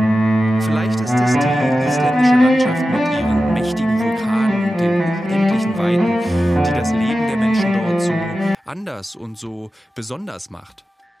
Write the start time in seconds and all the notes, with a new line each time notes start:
0.00 A2
1.07 B2
1.34 D3
1.60 C3
1.86 D3
2.13 B3
2.40 C4
2.67 E3
2.94 D4
3.20 D2
3.48 F3
3.73 A3
4.00 A#3
4.23 A3
4.48 G3
4.75 F3
4.99 E3
5.25 G3
5.50 A3
5.76 F3
6.02 A#3
6.29 F2
6.56 D3
6.82 A3
7.08 A#3
7.34 A3
7.59 G3
7.83 F3
8.09 E3
8.35 G3